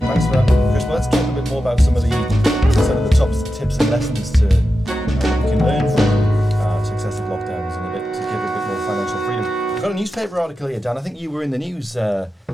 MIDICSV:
0, 0, Header, 1, 6, 480
1, 0, Start_track
1, 0, Key_signature, 5, "minor"
1, 0, Tempo, 652884
1, 351, Time_signature, 4, 2, 24, 8
1, 1794, Tempo, 688073
1, 3234, Tempo, 736196
1, 4194, Tempo, 759494
1, 7755, End_track
2, 0, Start_track
2, 0, Title_t, "String section"
2, 0, Program_c, 0, 48
2, 0, Note_on_c, 0, 71, 85
2, 0, Note_on_c, 0, 83, 87
2, 336, Note_off_c, 0, 71, 0
2, 337, Note_off_c, 0, 83, 0
2, 7755, End_track
3, 0, Start_track
3, 0, Title_t, "Grand piano"
3, 0, Program_c, 1, 0
3, 0, Control_c, 1, 64, 127
3, 0, Note_on_c, 1, 56, 96
3, 0, Note_on_c, 1, 59, 87
3, 0, Note_on_c, 1, 63, 82
3, 0, Note_on_c, 1, 66, 83
3, 0, Note_on_c, 1, 70, 89
3, 0, Note_on_c, 1, 71, 99
3, 221, Note_off_c, 1, 56, 0
3, 223, Note_off_c, 1, 59, 0
3, 226, Note_off_c, 1, 63, 0
3, 226, Note_off_c, 1, 66, 0
3, 251, Note_off_c, 1, 71, 0
3, 350, Note_on_c, 1, 56, 91
3, 357, Note_on_c, 1, 63, 75
3, 359, Control_c, 1, 64, 0
3, 359, Note_on_c, 1, 66, 84
3, 362, Note_off_c, 1, 70, 0
3, 363, Note_on_c, 1, 71, 111
3, 509, Control_c, 1, 64, 127
3, 1131, Note_off_c, 1, 56, 0
3, 1134, Note_off_c, 1, 63, 0
3, 1135, Note_off_c, 1, 66, 0
3, 1137, Note_off_c, 1, 71, 0
3, 2019, Note_on_c, 1, 57, 89
3, 2026, Note_on_c, 1, 60, 72
3, 2028, Note_on_c, 1, 63, 79
3, 2032, Note_on_c, 1, 71, 101
3, 2037, Control_c, 1, 64, 0
3, 2167, Control_c, 1, 64, 127
3, 2804, Note_off_c, 1, 57, 0
3, 2808, Note_off_c, 1, 60, 0
3, 2809, Note_off_c, 1, 63, 0
3, 2811, Note_off_c, 1, 71, 0
3, 3836, Note_on_c, 1, 75, 62
3, 3844, Note_on_c, 1, 69, 52
3, 3942, Note_off_c, 1, 75, 0
3, 3946, Note_off_c, 1, 69, 0
3, 3954, Note_on_c, 1, 78, 72
3, 3958, Note_on_c, 1, 72, 54
3, 4077, Note_off_c, 1, 78, 0
3, 4079, Note_off_c, 1, 72, 0
3, 4088, Note_on_c, 1, 75, 61
3, 4090, Note_on_c, 1, 69, 49
3, 4173, Note_on_c, 1, 56, 81
3, 4190, Note_on_c, 1, 63, 74
3, 4202, Control_c, 1, 64, 0
3, 4203, Note_on_c, 1, 66, 70
3, 4221, Note_on_c, 1, 71, 90
3, 4310, Control_c, 1, 64, 127
3, 4316, Note_off_c, 1, 69, 0
3, 4316, Note_off_c, 1, 75, 0
3, 7018, Note_off_c, 1, 56, 0
3, 7034, Note_off_c, 1, 63, 0
3, 7042, Note_off_c, 1, 66, 0
3, 7050, Note_off_c, 1, 71, 0
3, 7703, Control_c, 1, 64, 0
3, 7755, End_track
4, 0, Start_track
4, 0, Title_t, "Horn section"
4, 0, Program_c, 2, 61
4, 1554, Note_on_c, 2, 59, 79
4, 1555, Note_on_c, 2, 54, 80
4, 1555, Note_on_c, 2, 66, 87
4, 1556, Note_on_c, 2, 63, 71
4, 1664, Note_off_c, 2, 54, 0
4, 1664, Note_off_c, 2, 59, 0
4, 1664, Note_off_c, 2, 66, 0
4, 1665, Note_off_c, 2, 63, 0
4, 1794, Note_on_c, 2, 54, 78
4, 1794, Note_on_c, 2, 66, 84
4, 1795, Note_on_c, 2, 63, 79
4, 1796, Note_on_c, 2, 60, 75
4, 2137, Note_off_c, 2, 54, 0
4, 2137, Note_off_c, 2, 63, 0
4, 2137, Note_off_c, 2, 66, 0
4, 2138, Note_off_c, 2, 60, 0
4, 3474, Note_on_c, 2, 60, 73
4, 3474, Note_on_c, 2, 63, 82
4, 3477, Note_on_c, 2, 54, 83
4, 3477, Note_on_c, 2, 66, 90
4, 3579, Note_off_c, 2, 60, 0
4, 3579, Note_off_c, 2, 63, 0
4, 3582, Note_off_c, 2, 54, 0
4, 3582, Note_off_c, 2, 66, 0
4, 3710, Note_on_c, 2, 60, 70
4, 3711, Note_on_c, 2, 54, 75
4, 3711, Note_on_c, 2, 66, 81
4, 3712, Note_on_c, 2, 63, 70
4, 4063, Note_off_c, 2, 60, 0
4, 4064, Note_off_c, 2, 54, 0
4, 4064, Note_off_c, 2, 63, 0
4, 4064, Note_off_c, 2, 66, 0
4, 4194, Note_on_c, 2, 51, 72
4, 4194, Note_on_c, 2, 54, 72
4, 4194, Note_on_c, 2, 59, 68
4, 4194, Note_on_c, 2, 66, 78
4, 6595, Note_off_c, 2, 51, 0
4, 6595, Note_off_c, 2, 54, 0
4, 6595, Note_off_c, 2, 59, 0
4, 6595, Note_off_c, 2, 66, 0
4, 7755, End_track
5, 0, Start_track
5, 0, Title_t, "Fingered electric bass"
5, 0, Program_c, 3, 33
5, 119, Note_on_c, 3, 34, 100
5, 248, Note_off_c, 3, 34, 0
5, 248, Note_on_c, 3, 32, 81
5, 335, Note_off_c, 3, 32, 0
5, 359, Note_on_c, 3, 32, 97
5, 551, Note_off_c, 3, 32, 0
5, 720, Note_on_c, 3, 35, 79
5, 1280, Note_off_c, 3, 35, 0
5, 1316, Note_on_c, 3, 39, 96
5, 1512, Note_off_c, 3, 39, 0
5, 1683, Note_on_c, 3, 32, 85
5, 1775, Note_off_c, 3, 32, 0
5, 1928, Note_on_c, 3, 32, 98
5, 2032, Note_off_c, 3, 32, 0
5, 2032, Note_on_c, 3, 30, 97
5, 2421, Note_off_c, 3, 30, 0
5, 2630, Note_on_c, 3, 30, 93
5, 3206, Note_off_c, 3, 30, 0
5, 3238, Note_on_c, 3, 33, 96
5, 3430, Note_off_c, 3, 33, 0
5, 3603, Note_on_c, 3, 36, 86
5, 3999, Note_off_c, 3, 36, 0
5, 4202, Note_on_c, 3, 32, 98
5, 7041, Note_off_c, 3, 32, 0
5, 7755, End_track
6, 0, Start_track
6, 0, Title_t, "Drums"
6, 2, Note_on_c, 9, 63, 71
6, 5, Note_on_c, 9, 48, 68
6, 76, Note_off_c, 9, 63, 0
6, 79, Note_off_c, 9, 48, 0
6, 116, Note_on_c, 9, 62, 33
6, 116, Note_on_c, 9, 64, 82
6, 117, Note_on_c, 9, 45, 94
6, 189, Note_off_c, 9, 62, 0
6, 189, Note_off_c, 9, 64, 0
6, 191, Note_off_c, 9, 45, 0
6, 247, Note_on_c, 9, 43, 100
6, 320, Note_off_c, 9, 43, 0
6, 354, Note_on_c, 9, 36, 119
6, 355, Note_on_c, 9, 42, 82
6, 359, Note_on_c, 9, 62, 30
6, 428, Note_off_c, 9, 36, 0
6, 428, Note_off_c, 9, 42, 0
6, 432, Note_off_c, 9, 62, 0
6, 480, Note_on_c, 9, 63, 73
6, 553, Note_off_c, 9, 63, 0
6, 586, Note_on_c, 9, 42, 65
6, 591, Note_on_c, 9, 62, 35
6, 660, Note_off_c, 9, 42, 0
6, 664, Note_off_c, 9, 62, 0
6, 828, Note_on_c, 9, 42, 111
6, 830, Note_on_c, 9, 38, 119
6, 835, Note_on_c, 9, 62, 35
6, 837, Note_on_c, 9, 39, 79
6, 901, Note_off_c, 9, 42, 0
6, 904, Note_off_c, 9, 38, 0
6, 909, Note_off_c, 9, 62, 0
6, 910, Note_off_c, 9, 39, 0
6, 1072, Note_on_c, 9, 42, 84
6, 1074, Note_on_c, 9, 63, 45
6, 1145, Note_off_c, 9, 42, 0
6, 1147, Note_off_c, 9, 63, 0
6, 1197, Note_on_c, 9, 64, 57
6, 1271, Note_off_c, 9, 64, 0
6, 1308, Note_on_c, 9, 63, 79
6, 1309, Note_on_c, 9, 42, 80
6, 1311, Note_on_c, 9, 36, 95
6, 1381, Note_off_c, 9, 63, 0
6, 1383, Note_off_c, 9, 42, 0
6, 1384, Note_off_c, 9, 36, 0
6, 1556, Note_on_c, 9, 62, 31
6, 1556, Note_on_c, 9, 63, 67
6, 1557, Note_on_c, 9, 39, 62
6, 1560, Note_on_c, 9, 42, 77
6, 1629, Note_off_c, 9, 62, 0
6, 1629, Note_off_c, 9, 63, 0
6, 1630, Note_off_c, 9, 39, 0
6, 1633, Note_off_c, 9, 42, 0
6, 1689, Note_on_c, 9, 63, 72
6, 1697, Note_on_c, 9, 38, 33
6, 1763, Note_off_c, 9, 63, 0
6, 1771, Note_off_c, 9, 38, 0
6, 1802, Note_on_c, 9, 42, 93
6, 1804, Note_on_c, 9, 39, 89
6, 1807, Note_on_c, 9, 38, 98
6, 1872, Note_off_c, 9, 42, 0
6, 1873, Note_off_c, 9, 39, 0
6, 1877, Note_off_c, 9, 38, 0
6, 1921, Note_on_c, 9, 63, 67
6, 1923, Note_on_c, 9, 36, 91
6, 1991, Note_off_c, 9, 63, 0
6, 1993, Note_off_c, 9, 36, 0
6, 2029, Note_on_c, 9, 64, 73
6, 2031, Note_on_c, 9, 42, 69
6, 2099, Note_off_c, 9, 64, 0
6, 2100, Note_off_c, 9, 42, 0
6, 2266, Note_on_c, 9, 36, 124
6, 2268, Note_on_c, 9, 42, 100
6, 2336, Note_off_c, 9, 36, 0
6, 2338, Note_off_c, 9, 42, 0
6, 2398, Note_on_c, 9, 63, 69
6, 2468, Note_off_c, 9, 63, 0
6, 2501, Note_on_c, 9, 42, 63
6, 2571, Note_off_c, 9, 42, 0
6, 2743, Note_on_c, 9, 42, 106
6, 2745, Note_on_c, 9, 38, 124
6, 2745, Note_on_c, 9, 39, 73
6, 2745, Note_on_c, 9, 62, 29
6, 2812, Note_off_c, 9, 42, 0
6, 2814, Note_off_c, 9, 39, 0
6, 2815, Note_off_c, 9, 38, 0
6, 2815, Note_off_c, 9, 62, 0
6, 2882, Note_on_c, 9, 38, 37
6, 2952, Note_off_c, 9, 38, 0
6, 2984, Note_on_c, 9, 62, 31
6, 2984, Note_on_c, 9, 63, 49
6, 2990, Note_on_c, 9, 42, 85
6, 3054, Note_off_c, 9, 62, 0
6, 3054, Note_off_c, 9, 63, 0
6, 3060, Note_off_c, 9, 42, 0
6, 3114, Note_on_c, 9, 64, 53
6, 3123, Note_on_c, 9, 36, 101
6, 3184, Note_off_c, 9, 64, 0
6, 3193, Note_off_c, 9, 36, 0
6, 3228, Note_on_c, 9, 63, 81
6, 3236, Note_on_c, 9, 42, 80
6, 3237, Note_on_c, 9, 36, 93
6, 3294, Note_off_c, 9, 63, 0
6, 3301, Note_off_c, 9, 42, 0
6, 3302, Note_off_c, 9, 36, 0
6, 3469, Note_on_c, 9, 39, 52
6, 3469, Note_on_c, 9, 63, 67
6, 3476, Note_on_c, 9, 42, 73
6, 3534, Note_off_c, 9, 39, 0
6, 3534, Note_off_c, 9, 63, 0
6, 3541, Note_off_c, 9, 42, 0
6, 3589, Note_on_c, 9, 63, 63
6, 3606, Note_on_c, 9, 38, 34
6, 3654, Note_off_c, 9, 63, 0
6, 3671, Note_off_c, 9, 38, 0
6, 3699, Note_on_c, 9, 39, 101
6, 3711, Note_on_c, 9, 38, 60
6, 3764, Note_off_c, 9, 39, 0
6, 3776, Note_off_c, 9, 38, 0
6, 3829, Note_on_c, 9, 63, 69
6, 3894, Note_off_c, 9, 63, 0
6, 3943, Note_on_c, 9, 62, 32
6, 3943, Note_on_c, 9, 64, 72
6, 3946, Note_on_c, 9, 45, 95
6, 4008, Note_off_c, 9, 62, 0
6, 4008, Note_off_c, 9, 64, 0
6, 4011, Note_off_c, 9, 45, 0
6, 4078, Note_on_c, 9, 43, 86
6, 4143, Note_off_c, 9, 43, 0
6, 4191, Note_on_c, 9, 39, 81
6, 4193, Note_on_c, 9, 43, 91
6, 4193, Note_on_c, 9, 55, 82
6, 4196, Note_on_c, 9, 63, 73
6, 4197, Note_on_c, 9, 38, 99
6, 4254, Note_off_c, 9, 39, 0
6, 4257, Note_off_c, 9, 43, 0
6, 4257, Note_off_c, 9, 55, 0
6, 4260, Note_off_c, 9, 38, 0
6, 4260, Note_off_c, 9, 63, 0
6, 7755, End_track
0, 0, End_of_file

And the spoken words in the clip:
Thanks for that, Chris. Well, let's talk a bit more about some of the I said at the top tips and lessons to uh, that we can learn from uh, successive lockdowns and a bit to give a bit more financial freedom. I've got a newspaper article here, Dan. I think you were in the news uh,